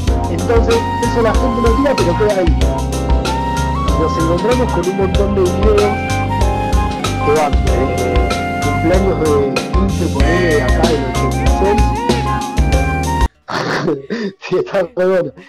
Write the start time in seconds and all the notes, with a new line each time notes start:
0.07 F#1 C#3 F3 G#3 A#3 C4 F4 G#4 A#4 F#5, kick, closed hi-hat
0.24 closed hi-hat
0.38 C#3 F3 G#3 A#3 C4, muted clean electric guitar stroke, closed hi-hat
0.56 G#3 C4 F4 A#4, kick
0.71 A#5, cross-stick, closed hi-hat
1.02 G#1 G#3 C4 F4 A#4, closed hi-hat
1.19 C#6, muted clean electric guitar stroke
1.33 C#3 F3 G#3 A#3 C4 F4 A#4 C6, kick, closed hi-hat
1.52 muted clean electric guitar stroke
1.65 G#3 C4 F4 A#4, kick, closed hi-hat
1.83 A#5, muted clean electric guitar stroke
1.97 A#1, muted clean electric guitar stroke, cross-stick, closed hi-hat
2.14 G#3 C4 F4 A#4
2.29 F#5, muted clean electric guitar stroke, closed hi-hat
2.46 B1, muted clean electric guitar stroke, kick
2.60 C2 C#3 E3 G3 A#3 C4 C#4 E4 A#4 C5 E5, kick, closed hi-hat
2.78 closed hi-hat
2.91 C#3 E3 G3 A#3 C4, muted clean electric guitar stroke, closed hi-hat
3.09 G3 C#4 E4 A#4, kick
3.25 A#5, cross-stick, closed hi-hat
3.55 C#2 G3 C#4 E4 A#4, closed hi-hat
3.73 C#6, muted clean electric guitar stroke
3.86 E2 C#3 E3 G3 A#3 C4 C#4 E4 A#4 C6, kick, closed hi-hat
4.04 muted clean electric guitar stroke
4.18 C2 G3 C#4 E4 A#4, closed hi-hat
4.35 A#5, muted clean electric guitar stroke, cross-stick
4.49 C#2, muted clean electric guitar stroke, cross-stick, closed hi-hat
4.66 G3 C#4 E4 A#4, closed hi-hat
4.81 G5, muted clean electric guitar stroke, closed hi-hat
4.99 E1, muted clean electric guitar stroke
5.13 F1 D3 F3 G3 G#3 C4 D4 F4 G4 C5 F5, kick, closed hi-hat
5.44 D3 F3 G3 G#3 C4, muted clean electric guitar stroke, closed hi-hat
5.62 G#3 D4 G4 C5, kick
5.77 G5, muted clean electric guitar stroke, cross-stick, closed hi-hat
6.08 G1 G#3 D4 G4 C5, closed hi-hat
6.29 A#5
6.39 G#1 D3 F3 G3 G#3 C4 D4 G4 C5, kick, closed hi-hat
6.43 G#5
6.57 muted clean electric guitar stroke
6.72 F1 G#3 D4 G4 C5 G#5, kick, closed hi-hat
6.89 muted clean electric guitar stroke, cross-stick
6.99 F#5
7.04 G1 G5, muted clean electric guitar stroke, cross-stick, closed hi-hat
7.21 G#3 D4 G4 C5
7.36 F5, muted clean electric guitar stroke, closed hi-hat
7.53 E1, muted clean electric guitar stroke, kick
7.66 F1 D3 F3 G3 G#3 C4 D4 G4 C5, kick, closed hi-hat
7.97 D3 F3 G3 G#3 C4, muted clean electric guitar stroke, closed hi-hat
8.15 G#3 D4 G4 C5, kick
8.30 cross-stick, closed hi-hat
8.61 G1 G#3 D4 G4 C5, closed hi-hat
8.78 muted clean electric guitar stroke
8.92 G#1 D3 F3 G3 G#3 C4 D4 G4 C5, kick, closed hi-hat
9.10 muted clean electric guitar stroke
9.24 F1 G#3 D4 G4 C5, closed hi-hat
9.56 muted clean electric guitar stroke, muted fingered electric bass stroke, cross-stick, closed hi-hat
9.73 G1 G#3 D4 G4 C5, kick
9.88 F2, muted clean electric guitar stroke, open hi-hat
10.05 muted clean electric guitar stroke
10.19 A#1 C#3 G#3 A#3 C4 C#4 F4 C5 D#5, kick, crash
10.36 closed hi-hat
10.51 muted clean electric guitar stroke, closed hi-hat
10.68 G#3 C#4 F4 C5, kick, closed hi-hat
10.83 F5, muted clean electric guitar stroke, snare, closed hi-hat
11.13 C2 G#3 A#3 C4 C#4 F4 C5, closed hi-hat
11.31 G5, closed hi-hat
11.46 C#2 G#3 C#4 F4 C5 G#5, kick, closed hi-hat
11.63 muted clean electric guitar stroke, closed hi-hat
11.77 A#1 G#3 C#4 F4 C5, kick, closed hi-hat
11.95 A#5, muted clean electric guitar stroke, closed hi-hat
12.09 C2 G#5, muted clean electric guitar stroke, snare, closed hi-hat
12.26 G#3 C#4 F4 C5, closed hi-hat
12.41 muted clean electric guitar stroke, closed hi-hat
12.52 C#3 G#5
12.57 D2 G#3 A#3 C4 D#4 G5, muted clean electric guitar stroke, kick, closed hi-hat
12.71 D#2 C#3 G3 A#3 C4 C#4 F4 G4 C5, kick, closed hi-hat
13.03 A#5, muted clean electric guitar stroke, closed hi-hat
13.21 C#4 F4 G4 C5, kick, closed hi-hat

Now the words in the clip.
Entonces, eso la gente lo tira, pero queda ahí. Y nos encontramos con un montón de videos que van desde cumpleaños de 15, ponele de acá del 86. sí, está muy bueno.